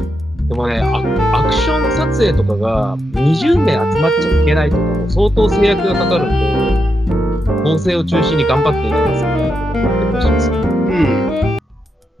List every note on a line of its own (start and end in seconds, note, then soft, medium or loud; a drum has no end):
0.00 0.37 D#2 medium
0.39 0.76 D2 medium
0.77 1.15 C2 medium
0.81 1.06 G4 medium
1.04 1.16 G3 medium
1.04 1.17 C4 medium
1.04 1.18 F4 medium
1.04 1.17 F4 medium
1.04 1.17 A#4 medium
1.16 1.55 A1 medium
1.16 1.55 A4 medium
1.43 1.56 A3 medium
1.43 1.56 D4 medium
1.43 1.56 G4 medium
1.43 1.56 C5 medium
1.55 1.94 A#1 medium
1.55 2.18 A#4 medium
1.82 2.33 A#3 medium
1.82 2.33 D4 medium
1.82 2.34 G4 medium
1.82 2.34 C5 medium
1.94 2.33 C2 medium
2.35 2.73 G2 medium
2.74 3.13 C3 medium
3.14 3.52 A#2 medium
3.14 3.43 G4 medium
3.41 3.58 F4 medium
3.53 3.92 G2 medium
3.53 3.94 A4 medium
3.92 4.31 D#2 medium
3.92 4.55 A#4 loud
4.17 4.69 F3 medium
4.17 4.69 A#3 soft
4.17 4.69 D#4 medium
4.17 4.69 A#4 medium
4.31 4.70 D2 medium
4.71 5.10 A#1 medium
4.71 4.94 A3 medium
4.71 4.95 D4 medium
4.71 4.95 G4 medium
4.71 4.95 C5 medium
5.10 5.49 G1 medium
5.36 5.87 F3 medium
5.36 5.87 A#3 medium
5.36 5.88 D#4 medium
5.36 5.88 A4 medium
5.50 5.74 A1 medium
5.50 5.80 G4 medium
5.75 5.91 F4 medium
5.75 muted upright bass stroke soft
5.89 6.28 A#1 medium
5.89 6.13 G3 medium
5.89 6.13 C4 medium
5.89 6.13 F4 medium
5.89 6.14 A#4 medium
5.94 6.16 F4 medium
6.18 7.06 G4 medium
6.30 6.68 C2 medium
6.53 6.67 G3 medium
6.53 6.67 C4 medium
6.53 6.67 F4 soft
6.53 6.67 A#4 medium
6.68 7.06 A1 medium
7.07 7.45 G1 medium
7.07 7.31 F3 medium
7.07 7.32 A#3 medium
7.07 7.32 D#4 medium
7.07 7.32 A4 medium
7.45 7.85 G2 medium
7.45 7.70 A3 medium
7.45 7.71 D4 medium
7.45 7.71 G4 medium
7.50 7.71 C5 medium
7.85 8.25 F2 medium
8.12 8.25 A3 medium
8.12 8.25 D4 medium
8.12 8.26 G4 medium
8.12 8.31 A4 medium
8.12 8.26 C5 medium
8.26 8.64 D#2 medium
8.26 8.52 A#4 medium
8.53 8.71 A4 medium
8.64 9.04 D2 medium
8.70 8.93 G4 medium
8.91 9.42 A#3 medium
8.91 9.42 D#4 medium
8.91 9.08 A4 loud
8.91 9.42 A4 medium
8.91 9.43 D5 medium
9.05 9.44 C2 medium
9.05 9.24 G4 medium
9.22 9.37 F4 medium
9.36 9.51 D#4 medium
9.44 9.83 G1 medium
9.50 9.73 D4 medium
9.74 9.89 A#3 medium
9.83 10.22 A#1 medium
9.83 10.06 G3 medium
9.83 10.07 C4 medium
9.83 10.07 F4 medium
9.83 10.07 A#4 medium
9.87 10.11 C4 medium
10.12 10.26 B3 medium
10.22 10.61 D2 medium
10.22 10.46 A3 medium
10.22 10.49 A#3 medium
10.22 10.47 D4 medium
10.22 10.47 G4 medium
10.22 10.47 C5 medium
10.50 10.65 A3 medium
10.63 10.86 F2 medium
10.63 10.86 G3 medium
10.63 10.91 A#3 medium
10.63 10.86 C4 medium
10.63 10.87 F4 medium
10.63 10.87 A#4 medium
10.88 11.06 D4 medium
10.88 muted upright bass stroke soft
11.02 11.26 G2 medium
11.02 11.25 G3 medium
11.02 11.25 C4 medium
11.02 11.30 C4 medium
11.02 11.25 F4 soft
11.02 11.26 A#4 medium
11.27 11.45 D#4 medium
11.27 muted upright bass stroke soft
11.42 11.59 A2 medium
11.42 11.59 G4 medium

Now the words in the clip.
でもねア、アクション撮影とかが20名集まっちゃいけないとかも相当制約がかかるんで、構成を中心に頑張っていきますみたいなことになってるらしいんですけど、いうん。